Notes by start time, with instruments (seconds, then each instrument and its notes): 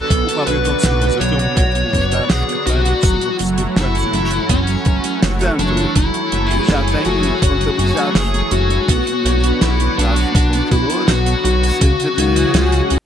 Already playing: analog synth pad D3 F#3 B3 F#4, lead electric guitar A4
0.10 analog synth bass B1, clean electric guitar B3, analog synth pad D4, kick, closed hi-hat
0.29 clean electric guitar B3, closed hi-hat
0.47 analog synth bass B1, clean electric guitar B3, lead electric guitar B4, closed hi-hat
0.65 clean electric guitar B3, closed hi-hat
0.83 analog synth bass B1, clean electric guitar F#4, snare, closed hi-hat
1.01 clean electric guitar B3, closed hi-hat
1.20 analog synth bass B1, clean electric guitar B3, lead electric guitar C#5, closed hi-hat
1.38 clean electric guitar F#4, closed hi-hat
1.57 analog synth bass B1, clean electric guitar F#4, kick, closed hi-hat
1.75 clean electric guitar B3, closed hi-hat
1.93 analog synth bass F#1, clean electric guitar B3, kick, closed hi-hat
2.12 clean electric guitar B3, closed hi-hat
2.30 analog synth bass B1, clean electric guitar F#4, lead electric guitar G#4, snare, closed hi-hat
2.49 clean electric guitar B3, closed hi-hat
2.67 analog synth bass B1, lead electric guitar F#4, clean electric guitar F#4, closed hi-hat
2.85 clean electric guitar F#4, closed hi-hat
3.03 analog synth bass F#1, analog synth pad E3 A3 C#5, clean electric guitar F#3, kick, closed hi-hat
3.21 clean electric guitar F#3, closed hi-hat
3.39 analog synth bass F#1, clean electric guitar F#3, closed hi-hat
3.58 clean electric guitar F#3, closed hi-hat
3.76 analog synth bass F#1, clean electric guitar C#4, lead electric guitar E4, snare, closed hi-hat
3.95 clean electric guitar F#3, closed hi-hat
4.13 analog synth bass F#1, clean electric guitar F#3, closed hi-hat
4.30 clean electric guitar C#4, closed hi-hat
4.49 analog synth bass F#1, clean electric guitar C#4, lead electric guitar C#4, kick, closed hi-hat
4.67 clean electric guitar F#3, closed hi-hat
4.85 analog synth bass F#1, clean electric guitar F#3, kick, closed hi-hat
5.04 clean electric guitar F#3, closed hi-hat
5.22 analog synth bass F#1, clean electric guitar C#4, snare, closed hi-hat
5.41 clean electric guitar F#3, closed hi-hat
5.59 analog synth bass F#1, clean electric guitar C#4, lead electric guitar D4, closed hi-hat
5.77 clean electric guitar C#4, closed hi-hat
5.96 analog synth bass F#1, clean electric guitar F#3, lead electric guitar E4, analog synth pad G#4, kick, closed hi-hat
6.14 clean electric guitar F#3, closed hi-hat
6.32 analog synth bass F#1, clean electric guitar F#3, closed hi-hat
6.51 clean electric guitar F#3, closed hi-hat
6.68 analog synth bass F#1, clean electric guitar C#4, snare, closed hi-hat
6.87 clean electric guitar F#3, closed hi-hat
7.05 analog synth bass F#1, clean electric guitar F#3, lead electric guitar F#4, closed hi-hat
7.23 clean electric guitar C#4, closed hi-hat
7.42 analog synth bass F#1, clean electric guitar C#4, kick, closed hi-hat
7.61 clean electric guitar F#3, closed hi-hat
7.79 analog synth bass F#1, clean electric guitar F#3, closed hi-hat
7.97 clean electric guitar F#3, closed hi-hat
8.15 analog synth bass F#1, clean electric guitar C#4, lead electric guitar G#4, snare, closed hi-hat
8.34 clean electric guitar F#3, closed hi-hat
8.51 analog synth bass F#1, clean electric guitar C#4, lead electric guitar F#4, closed hi-hat
8.70 clean electric guitar C#4, closed hi-hat
8.88 analog synth bass B1, analog synth pad D3 F#3 B3 F#4, clean electric guitar B3, kick, closed hi-hat
9.07 clean electric guitar B3, closed hi-hat
9.25 analog synth bass B1, clean electric guitar B3, closed hi-hat
9.43 clean electric guitar B3, closed hi-hat
9.61 analog synth bass B1, lead electric guitar E4, clean electric guitar F#4, snare, closed hi-hat
9.80 clean electric guitar B3, closed hi-hat
9.98 analog synth bass B1, clean electric guitar B3, lead electric guitar D4, closed hi-hat
10.16 clean electric guitar F#4, closed hi-hat
10.35 analog synth bass B1, clean electric guitar F#4, kick, closed hi-hat
10.53 clean electric guitar B3, closed hi-hat
10.71 analog synth bass B1, clean electric guitar B3, lead electric guitar E4, kick, closed hi-hat
10.90 clean electric guitar B3, closed hi-hat
11.08 analog synth bass B1, lead electric guitar F#4, clean electric guitar F#4, snare, closed hi-hat
11.26 clean electric guitar B3, closed hi-hat
11.44 analog synth bass B1, clean electric guitar F#4, lead electric guitar F#4, closed hi-hat
11.63 clean electric guitar F#4, closed hi-hat
11.81 analog synth bass C#2, clean electric guitar C#3, analog synth pad C#3 G#3 G#4, kick, closed hi-hat
11.99 clean electric guitar C#3, closed hi-hat
12.18 analog synth bass C#2, clean electric guitar C#3, closed hi-hat
12.36 clean electric guitar C#3, closed hi-hat
12.54 analog synth bass C#2, clean electric guitar G#3, snare, closed hi-hat
12.72 clean electric guitar C#3, closed hi-hat
12.90 analog synth bass C#2, clean electric guitar C#3, closed hi-hat